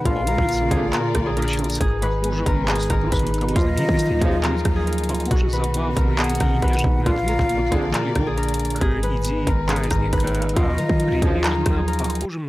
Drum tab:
HH |x-----------x-----------x-----------x-----------x-----------x-----------x--x--x--x--x--x--x--x--|x-----------x-----------x-----------x-----------x---x---x---x-----------x---x---x---x---x---x---|x-----------x-----------x-----------x-----------x-----------x-----------x--x--x--x--x--x--x--x--|x-----------x-----x-----x-----------x-----------x--x--x--x--x-----------x--x--x--x--------------|
CP |------------------------------------------------x-----------------------------------------------|------------------------------------------------x-----------------------------------------------|------------------------------------------------x-----------------------------------------------|------------------------------------------------x-----------------------------------------------|
SD |------------------------------------------------------------r-----------------------------------|------------------------------------------------------------r-----------------------------------|------------------------------------------------------------r-----------------------------------|------------------------------------------------------------r-----------------------------------|
BD |o-----------------o-----------------o-----------------------o-----------------------------------|o-----------------------------------o-----------------------o-----------o-----------------------|o-----------------o-----------------o-----------------------o-----------------------------------|o-----------------------------------o-----------------------o-----------o-----------o-----------|

HH |x-----------x-----------x-----------x-----------x-----------x-----------x--x--x--x--x--x--x--x--|x-----------x-----------x-----------x-----------x---x---x---x-----------x---x---x---x---x---x---|x-----------x-----------x-----------x-----------x-----------x-----------x--x--x--x--x--x--x-----|
CP |------------------------------------------------x-----------------------------------------------|------------------------------------------------x-----------------------------------------------|------------------------------------------------x-----------------------------------------------|
SD |------------------------------------------------------------r-----------------------------------|------------------------------------------------------------r-----------------------------------|------------------------------------------------------------r-----------------------------------|
BD |o-----------------o-----------------o-----------------------o-----------------------------------|o-----------------------------------o-----------------------o-----------o-----------------------|o-----------------o-----------------o-----------------------o-----------------------------------|